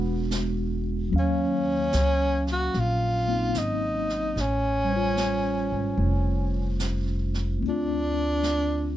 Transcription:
Already playing: E1 G#3 B3 D4 F#4
0.31 snare, hi-hat pedal
1.10 D#2 F#3 A#3 C#4, brush sweep
1.16 C#4 F5
1.93 C#2, snare, hi-hat pedal
2.47 snare
2.52 F#4
2.74 A#1, brush sweep, snare
2.79 F4
3.28 A#3 C4 D#4
3.54 G#1 D#4, snare, hi-hat pedal
4.09 snare
4.36 A1, brush sweep, snare
4.40 C#4
4.85 G3
4.89 C#4 C5
4.96 F4
5.17 snare, hi-hat pedal
5.72 G#1
5.97 F1, brush sweep
6.80 snare, hi-hat pedal
7.34 snare
7.58 A3 C4, brush sweep
7.62 D2 D4
7.68 D4 F4
8.43 snare, hi-hat pedal

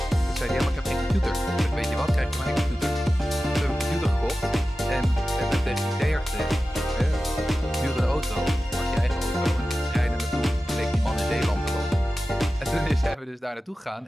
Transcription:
Already playing: D#4 C5 G5 C6 C7
0.00 tambourine
0.11 F1 C4 F4 A#4 C5 F5 F6, kick, crash, tambourine
0.36 finger snap, snare, open hi-hat, tambourine
0.49 F1 C4 F4 A#4 C5 F5, tambourine
0.60 kick, snare, tambourine
0.73 snare
0.85 F1 C4 F4 A#4 C5 F5, open hi-hat, tambourine
0.89 A#5
0.98 tambourine
1.10 kick, tambourine
1.23 F1 C4 F4 A#4 C5 G5, snare
1.35 open hi-hat, tambourine
1.47 F2 C4 F4 A#4 C5 F5, tambourine
1.59 kick, snare, tambourine
1.72 D2 D4 F4 A4 D5 G5
1.83 finger snap, open hi-hat, tambourine
1.97 snare, tambourine
2.08 D2 D4 F4 A4 D5 F5, kick, tambourine
2.09 D5, tambourine
2.32 finger snap, snare, open hi-hat, tambourine
2.45 D2 D4 F4 A4 D5 F5, tambourine
2.57 kick, snare, tambourine
2.81 D2 D4 F4 A4 D5 F5, snare, open hi-hat, tambourine
2.83 A5, tambourine
2.95 snare, tambourine
3.06 kick, open hi-hat, tambourine
3.20 D2 D4 F4 A4 D5 G5, snare
3.31 open hi-hat, tambourine
3.44 D2 D4 F4 A4 D5 F5, tambourine
3.55 kick, snare, tambourine
3.69 D2 D4 F4 A4 D5 G5
3.80 finger snap, open hi-hat, tambourine
3.93 tambourine
4.05 G1 F4 G4 A#4 D5 F5, kick, tambourine
4.30 finger snap, snare, open hi-hat, tambourine
4.42 G1 F4 G4 A#4 D5 F5, tambourine
4.49 A#4
4.54 kick, snare, tambourine
4.67 snare
4.79 G1 F4 G4 A#4 D5 F5, open hi-hat, tambourine
4.92 G5, tambourine
5.03 kick, tambourine
5.16 G1 F4 G4 A#4 D5 G5, snare
5.28 open hi-hat, tambourine
5.41 G1 F4 G4 A#4 D5 F5, tambourine
5.52 kick, snare, tambourine
5.65 G2 F4 G4 A#4 D5 G5
5.76 finger snap, open hi-hat, tambourine
5.90 snare, tambourine
6.02 D#1 D#4 G4 A#4 C5 D#5, kick, tambourine
6.26 finger snap, snare, open hi-hat, tambourine
6.32 C5
6.39 D#1 D#4 G4 A#4 C5 D#5, tambourine
6.51 kick, snare, tambourine
6.75 D#1 D#4 G4 A#4 C5 D#5, snare, open hi-hat, tambourine
6.89 snare, tambourine
7.00 kick, open hi-hat, tambourine
7.12 D#1 D#4 G4 A#4 C5 F5, snare
7.24 open hi-hat, tambourine
7.38 D#1 D#4 G4 A#4 C5 D#5, tambourine
7.49 kick, snare, tambourine
7.62 D#2 D#4 G4 A#4 C5 F5
7.74 finger snap, open hi-hat, tambourine
7.87 tambourine
7.98 F1 C4 F4 A#4 C5 F5, kick, tambourine
8.22 finger snap, snare, open hi-hat, tambourine
8.34 F1 C4 F4 A#4 C5 F5 A#5, tambourine
8.47 kick, snare, tambourine
8.61 snare
8.72 F1 C4 F4 A#4 C5 F5, open hi-hat, tambourine
8.85 tambourine
8.97 kick, tambourine
9.10 F1 C4 F4 A#4 C5 G5, snare
9.21 open hi-hat, tambourine
9.34 F2 C4 F4 A#4 C5 F5, tambourine
9.46 kick, snare, tambourine
9.59 D2 D4 F4 A4 D5 G5
9.70 finger snap, open hi-hat, tambourine
9.83 snare, tambourine
9.93 D2 D4 F4 A4 D5 F5, kick, tambourine
10.20 finger snap, snare, open hi-hat, tambourine
10.32 D2 D4 F4 A4 D5 F5, tambourine
10.44 kick, snare, tambourine
10.69 D2 D4 F4 A4 D5 F5 A5, snare, open hi-hat, tambourine
10.82 snare, tambourine
10.94 kick, open hi-hat, tambourine
11.06 D2 D4 F4 A4 D5 G5, snare
11.18 open hi-hat, tambourine
11.31 D2 D4 F4 A4 D5 F5, tambourine
11.42 kick, snare, tambourine
11.56 D2 D4 F4 A4 D5 G5
11.67 finger snap, open hi-hat, tambourine
11.80 tambourine
11.92 G1 F4 G4 A#4 D5 F5, kick, tambourine
12.06 A#4
12.17 finger snap, snare, open hi-hat, tambourine
12.29 G1 F4 G4 A#4 D5 F5, tambourine
12.41 kick, snare, tambourine
12.54 G5, snare
12.65 G1 F4 G4 A#4 D5 F5, open hi-hat, tambourine
12.79 tambourine
12.90 kick, tambourine
13.03 G1 F4 G4 A#4 D5 G5, snare

